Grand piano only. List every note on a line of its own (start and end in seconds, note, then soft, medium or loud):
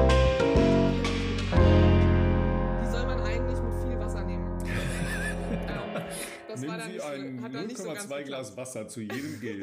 0.00 0.53 G4 medium
0.09 0.40 C5 medium
0.40 1.35 C#4 soft
0.40 0.55 E4 soft
0.40 1.35 A#4 medium
0.55 0.84 C#3 medium
0.55 0.84 F#3 soft
0.55 0.84 A#3 soft
0.55 0.84 E4 medium
1.52 5.69 F2 medium
1.52 5.72 F3 medium
1.57 5.77 G#3 medium
1.57 5.70 C5 medium
1.64 5.81 D#4 medium